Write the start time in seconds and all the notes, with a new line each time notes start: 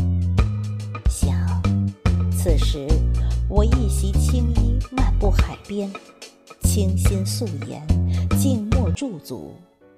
Already playing: F2
0.22 closed hi-hat
0.38 G#2, kick, cross-stick, closed hi-hat
0.64 closed hi-hat
0.80 closed hi-hat
1.05 kick, closed hi-hat
1.22 F2, closed hi-hat
1.48 closed hi-hat
1.64 G2, cross-stick, closed hi-hat
1.88 closed hi-hat
2.06 F2, kick, cross-stick, closed hi-hat
2.32 closed hi-hat
2.48 G#1, closed hi-hat
2.73 closed hi-hat
2.89 A#1, closed hi-hat
3.14 closed hi-hat
3.31 closed hi-hat
3.56 C2, closed hi-hat
3.72 C2, kick, cross-stick, closed hi-hat
3.98 closed hi-hat
4.13 D2, closed hi-hat
4.39 closed hi-hat
4.55 G1, closed hi-hat
4.81 closed hi-hat
4.97 F1, cross-stick, closed hi-hat
5.21 F1, closed hi-hat
5.39 kick, cross-stick, closed hi-hat
5.65 closed hi-hat
5.81 open hi-hat
6.05 closed hi-hat
6.22 closed hi-hat
6.47 closed hi-hat
6.64 F2, closed hi-hat
6.89 closed hi-hat
7.05 G#2, kick, cross-stick, closed hi-hat
7.30 closed hi-hat
7.47 closed hi-hat
7.72 closed hi-hat
7.89 F2, closed hi-hat
8.14 closed hi-hat
8.31 G2, cross-stick, closed hi-hat
8.54 closed hi-hat
8.72 F2, kick, cross-stick, closed hi-hat